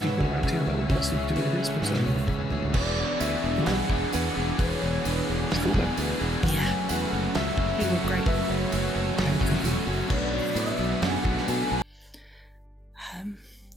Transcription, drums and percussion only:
0.21 kick medium
0.43 kick medium
0.43 open hi-hat medium
0.90 kick loud
0.90 open hi-hat medium
1.36 open hi-hat medium
1.82 snare medium
1.94 snare medium
2.04 high tom medium
2.16 high tom medium
2.27 kick medium
2.27 mid tom medium
2.38 mid tom medium
2.50 floor tom medium
2.62 floor tom medium
2.74 kick loud
2.74 crash loud
3.20 open hi-hat soft
3.20 tambourine loud
3.66 snare loud
3.66 open hi-hat medium
3.90 kick medium
4.13 open hi-hat medium
4.13 tambourine loud
4.59 kick loud
4.59 open hi-hat medium
5.05 open hi-hat medium
5.05 tambourine loud
5.51 snare loud
5.51 open hi-hat medium
5.74 kick medium
5.97 open hi-hat medium
5.97 tambourine medium
6.43 kick loud
6.43 open hi-hat medium
6.89 open hi-hat medium
6.89 tambourine loud
7.35 snare loud
7.35 open hi-hat medium
7.58 kick medium
7.80 open hi-hat medium
7.80 tambourine medium
8.26 kick loud
8.26 open hi-hat medium
8.72 open hi-hat medium
8.72 tambourine loud
9.18 snare loud
9.18 open hi-hat medium
9.41 kick medium
9.53 snare soft
9.64 open hi-hat medium
9.64 tambourine medium
10.10 kick loud
10.10 crash loud
10.56 open hi-hat medium
10.56 tambourine medium
11.02 snare loud
11.02 open hi-hat medium
11.25 kick loud
11.37 snare soft
11.48 open hi-hat medium
11.48 tambourine medium

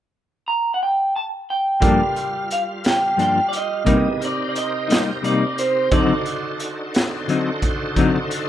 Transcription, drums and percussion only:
1.82 kick medium
1.82 closed hi-hat medium
2.16 closed hi-hat soft
2.51 closed hi-hat soft
2.84 snare medium
2.84 closed hi-hat medium
3.19 closed hi-hat soft
3.53 closed hi-hat soft
3.86 kick medium
3.86 closed hi-hat medium
4.22 closed hi-hat soft
4.55 closed hi-hat soft
4.90 snare medium
4.90 closed hi-hat medium
5.24 closed hi-hat soft
5.58 closed hi-hat soft
5.91 kick medium
5.91 closed hi-hat medium
6.26 closed hi-hat soft
6.60 closed hi-hat soft
6.94 snare medium
6.94 closed hi-hat medium
7.29 closed hi-hat soft
7.62 kick medium
7.62 closed hi-hat soft
7.96 kick medium
7.96 closed hi-hat medium
8.31 closed hi-hat medium

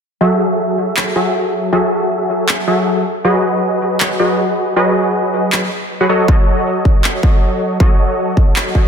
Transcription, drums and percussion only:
0.97 clap medium
2.49 clap medium
4.00 clap medium
5.52 clap medium
6.28 kick loud
6.85 kick medium
7.04 clap medium
7.23 kick medium
7.80 kick loud
8.37 kick medium
8.56 clap medium
8.75 kick medium

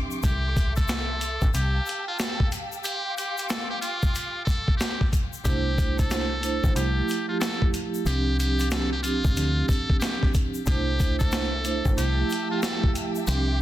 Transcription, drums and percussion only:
0.11 shaker medium
0.23 kick loud
0.23 closed hi-hat medium
0.23 shaker medium
0.56 kick medium
0.56 closed hi-hat medium
0.56 shaker medium
0.76 kick loud
0.76 closed hi-hat medium
0.76 shaker medium
0.88 snare loud
0.88 closed hi-hat loud
0.88 shaker medium
1.21 closed hi-hat medium
1.21 shaker medium
1.41 kick loud
1.41 shaker medium
1.54 closed hi-hat loud
1.54 shaker medium
1.86 closed hi-hat medium
1.86 shaker medium
2.19 snare loud
2.19 closed hi-hat loud
2.19 shaker medium
2.40 kick medium
2.52 closed hi-hat medium
2.52 shaker soft
2.72 shaker medium
2.84 closed hi-hat medium
2.84 shaker medium
3.18 closed hi-hat medium
3.18 shaker medium
3.38 closed hi-hat medium
3.38 shaker medium
3.49 snare loud
3.49 closed hi-hat loud
3.49 shaker medium
3.82 closed hi-hat medium
3.82 shaker medium
4.02 kick medium
4.02 shaker soft
4.15 closed hi-hat loud
4.15 shaker medium
4.47 kick loud
4.47 closed hi-hat medium
4.47 shaker medium
4.68 kick loud
4.80 snare loud
4.80 closed hi-hat loud
4.80 shaker medium
5.01 kick loud
5.01 snare soft
5.13 kick medium
5.13 closed hi-hat medium
5.13 shaker soft
5.33 shaker medium
5.45 kick loud
5.45 closed hi-hat medium
5.45 shaker medium
5.78 kick loud
5.78 closed hi-hat medium
5.78 shaker medium
5.99 kick loud
5.99 closed hi-hat medium
5.99 shaker medium
6.11 snare loud
6.11 closed hi-hat loud
6.11 shaker medium
6.43 closed hi-hat medium
6.43 shaker medium
6.64 kick loud
6.64 shaker soft
6.76 closed hi-hat loud
6.76 shaker medium
7.08 closed hi-hat medium
7.08 shaker medium
7.41 snare loud
7.41 closed hi-hat loud
7.41 shaker medium
7.62 kick medium
7.74 closed hi-hat medium
7.74 shaker soft
7.94 shaker medium
8.06 closed hi-hat medium
8.06 shaker medium
8.40 closed hi-hat medium
8.40 shaker medium
8.59 closed hi-hat medium
8.59 shaker medium
8.71 snare loud
8.71 closed hi-hat loud
8.71 shaker medium
9.04 closed hi-hat medium
9.04 shaker medium
9.24 kick loud
9.24 shaker medium
9.37 closed hi-hat loud
9.37 shaker medium
9.69 kick loud
9.69 closed hi-hat medium
9.69 shaker medium
9.90 kick loud
10.01 snare loud
10.01 closed hi-hat loud
10.01 shaker medium
10.23 kick medium
10.23 snare soft
10.34 kick medium
10.34 closed hi-hat medium
10.34 shaker soft
10.54 shaker medium
10.66 kick loud
10.66 closed hi-hat medium
10.66 shaker medium
11.00 kick medium
11.00 closed hi-hat medium
11.00 shaker medium
11.20 kick loud
11.20 closed hi-hat medium
11.20 shaker medium
11.32 snare loud
11.32 closed hi-hat loud
11.32 shaker medium
11.65 closed hi-hat medium
11.65 shaker medium
11.85 kick loud
11.85 shaker soft
11.98 closed hi-hat loud
11.98 shaker medium
12.30 closed hi-hat medium
12.30 shaker medium
12.63 snare loud
12.63 closed hi-hat loud
12.63 shaker medium
12.84 kick medium
12.95 closed hi-hat medium
12.95 shaker soft
13.15 shaker medium
13.27 closed hi-hat medium
13.27 shaker medium

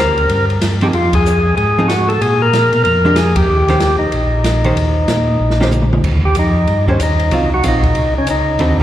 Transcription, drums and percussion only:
0.17 ride soft
0.29 ride medium
0.50 ride soft
0.61 snare medium
0.61 hi-hat pedal medium
0.61 ride medium
0.81 ride soft
0.93 ride medium
1.13 kick medium
1.13 ride medium
1.26 hi-hat pedal medium
1.57 ride soft
1.89 snare medium
1.89 hi-hat pedal medium
1.89 ride medium
2.10 ride soft
2.22 ride medium
2.53 snare medium
2.53 hi-hat pedal medium
2.53 ride medium
2.73 ride soft
2.85 ride soft
3.16 snare medium
3.16 hi-hat pedal medium
3.16 ride medium
3.36 kick medium
3.36 ride medium
3.68 snare soft
3.68 ride soft
3.80 snare medium
3.80 hi-hat pedal soft
3.80 ride medium
4.12 ride medium
4.44 snare medium
4.44 hi-hat pedal medium
4.44 ride medium
4.64 ride soft
4.77 ride medium
5.08 snare medium
5.08 hi-hat pedal medium
5.08 ride medium
5.50 snare soft
5.61 snare medium
5.71 hi-hat pedal medium
5.71 mid tom medium
5.82 mid tom medium
5.93 mid tom medium
6.04 kick medium
6.04 crash medium
6.24 kick soft
6.35 hi-hat pedal soft
6.35 ride medium
6.67 ride soft
6.88 kick medium
7.00 hi-hat pedal medium
7.00 ride medium
7.19 ride soft
7.31 ride medium
7.63 hi-hat pedal soft
7.63 ride medium
7.83 kick medium
7.83 ride soft
7.95 ride medium
8.27 hi-hat pedal medium
8.27 ride medium
8.59 ride medium
8.79 kick soft

